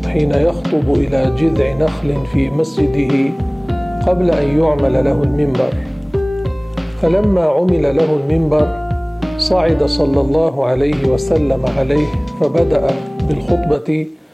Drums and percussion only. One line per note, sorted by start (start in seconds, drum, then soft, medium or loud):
0.03 closed hi-hat medium
0.20 closed hi-hat soft
0.33 kick medium
0.33 closed hi-hat medium
0.64 snare loud
0.64 closed hi-hat medium
0.82 kick medium
0.95 kick medium
0.95 snare soft
0.95 closed hi-hat medium
1.25 kick loud
1.56 kick medium
1.88 snare loud
2.34 kick loud
2.79 kick loud
2.79 snare soft
3.10 snare loud
3.40 kick medium
3.70 kick loud
4.01 kick medium
4.32 snare loud
4.79 kick loud
5.24 kick medium
5.55 snare loud
5.72 kick medium
5.85 snare soft
6.15 kick loud
6.46 kick medium
6.77 snare loud
7.24 kick loud
7.69 kick medium
7.69 snare soft
7.99 snare loud
8.30 kick medium
8.59 kick loud
8.91 kick medium
9.22 snare loud
9.69 kick loud
10.14 kick medium
10.92 snare medium
11.04 kick loud
11.04 closed hi-hat loud
11.36 kick medium
11.36 closed hi-hat medium
11.67 snare loud
11.67 closed hi-hat medium
11.97 open hi-hat medium
12.14 kick loud
12.28 closed hi-hat medium
12.44 closed hi-hat soft
12.58 kick loud
12.58 snare soft
12.58 closed hi-hat medium
12.89 snare loud
12.89 closed hi-hat medium
13.19 kick medium
13.19 closed hi-hat medium
13.49 kick loud
13.49 closed hi-hat medium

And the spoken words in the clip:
حين يخطب إلى جذع نخل في مسجده قبل أن يعمل له المنبر. فلما عمل له المنبر صعد صلى الله عليه وسلم عليه فبدأ بالخطبة